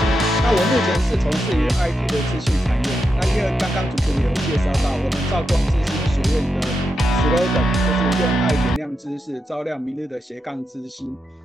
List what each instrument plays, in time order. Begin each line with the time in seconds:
Already playing: picked electric bass C#2, transistor combo organ A4 C#5 E5 B5
0.01 overdriven electric guitar A2 E3 A3 C#4 E4 A4, kick
0.20 picked electric bass A1, overdriven electric guitar A2 E3 A3 C#4 E4 A4, crash
0.39 picked electric bass A1, kick
0.57 overdriven electric guitar A2 E3 A3 C#4 E4 A4, snare, tambourine, crash
0.76 picked electric bass F#2, overdriven electric guitar A2 E3 A3 C#4 E4 A4, snare
0.95 picked electric bass B1, kick, open hi-hat
1.14 picked electric bass B1, kick
1.32 snare, open hi-hat
1.52 picked electric bass B2, kick
1.70 picked electric bass B1, kick, open hi-hat
2.09 snare, open hi-hat
2.47 picked electric bass F#2, kick, open hi-hat
2.66 picked electric bass B1, kick
2.84 snare, open hi-hat
3.03 picked electric bass B1, kick
3.22 picked electric bass B1, kick, open hi-hat
3.60 snare, open hi-hat
3.98 picked electric bass F#1, kick, open hi-hat
4.17 picked electric bass F#1, kick
4.36 snare, open hi-hat
4.55 picked electric bass F#2, kick
4.74 picked electric bass F#1, kick, open hi-hat
5.12 snare, open hi-hat
5.49 picked electric bass C#2, kick, open hi-hat
5.68 picked electric bass F#1, kick
5.87 snare, open hi-hat
6.06 picked electric bass F#1, kick
6.24 picked electric bass F#1, kick, open hi-hat
6.62 snare, open hi-hat
6.99 picked electric bass B1, overdriven electric guitar B2 F#3 B3 D4 F#4, kick, open hi-hat
7.19 picked electric bass B1, overdriven electric guitar F#3, kick
7.36 overdriven electric guitar B3, snare, open hi-hat
7.55 picked electric bass B2, overdriven electric guitar F#3, kick
7.73 picked electric bass B1, overdriven electric guitar D4, kick, open hi-hat
7.93 overdriven electric guitar F#3
8.12 overdriven electric guitar B3, snare, open hi-hat
8.30 overdriven electric guitar D4
8.49 picked electric bass F#2, overdriven electric guitar B2, kick, open hi-hat
8.69 picked electric bass B1, overdriven electric guitar F#3, kick